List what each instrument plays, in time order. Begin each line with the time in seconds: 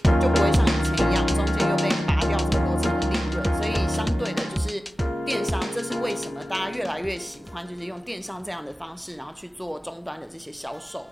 0.05 tine electric piano D#2, grand piano D#3 F#3 C#4 F4, kick, closed hi-hat
0.34 grand piano D#3 F#3 C#4 F4, closed hi-hat
0.54 tine electric piano C#2, kick, closed hi-hat
0.67 snare, closed hi-hat
0.85 closed hi-hat
0.97 tine electric piano A#1, grand piano D#3 F#3 C#4 F4, closed hi-hat
1.16 closed hi-hat
1.28 tine electric piano C#2, closed hi-hat
1.47 closed hi-hat
1.59 grand piano D#3 F#3 C#4 F4, closed hi-hat
1.78 closed hi-hat
1.90 snare, closed hi-hat
2.09 kick
2.21 tine electric piano C#2, grand piano D#3 F#3 C#4 F4, closed hi-hat
2.39 closed hi-hat
2.52 tine electric piano D#2, grand piano D#3 F#3 C#4 F4, kick, closed hi-hat
2.83 grand piano D#3 F#3 C#4 F4, closed hi-hat
3.02 tine electric piano C#2, closed hi-hat
3.14 snare, closed hi-hat
3.32 closed hi-hat
3.44 tine electric piano D#2, grand piano D#3 F#3 C#4 F4, kick, closed hi-hat
3.63 closed hi-hat
3.74 tine electric piano D#2, grand piano D#3 F#3 C#4 F4, kick, closed hi-hat
3.94 closed hi-hat
4.07 kick, closed hi-hat
4.25 closed hi-hat
4.37 snare, closed hi-hat
4.56 kick
4.69 closed hi-hat
4.86 closed hi-hat
4.99 grand piano C#3 G#3 A#3 F4, kick, closed hi-hat
5.30 grand piano C#3 G#3 A#3 F4, closed hi-hat
5.49 kick, closed hi-hat
5.62 snare, closed hi-hat
5.79 closed hi-hat
5.90 grand piano C#3 G#3 A#3 F4, closed hi-hat
6.10 closed hi-hat
6.23 closed hi-hat
6.42 closed hi-hat
6.52 grand piano C#3 G#3 A#3 F4, closed hi-hat
6.73 closed hi-hat
6.85 snare, closed hi-hat
7.04 kick
7.15 grand piano C#3 G#3 A#3 F4, closed hi-hat
7.34 closed hi-hat
7.47 grand piano C#3 G#3 A#3 F4, kick, closed hi-hat
7.66 closed hi-hat
7.78 grand piano C#3 G#3 A#3 F4, closed hi-hat
7.97 closed hi-hat
8.09 snare, closed hi-hat
8.27 closed hi-hat
8.38 grand piano C#3 G#3 A#3 F4, kick, closed hi-hat
8.58 closed hi-hat
8.70 grand piano C#3 G#3 A#3 F4, kick, closed hi-hat
8.89 closed hi-hat
9.02 kick, closed hi-hat
9.21 closed hi-hat
9.32 snare, closed hi-hat
9.50 kick, closed hi-hat
9.64 snare, closed hi-hat
9.81 closed hi-hat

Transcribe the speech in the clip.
就不会像以前一样，中间又被拔掉这么多层的利润。所以相对的，就是电商，这是为什么大家越来越喜欢，就是用电商这样的方式，然后去做终端的这些销售。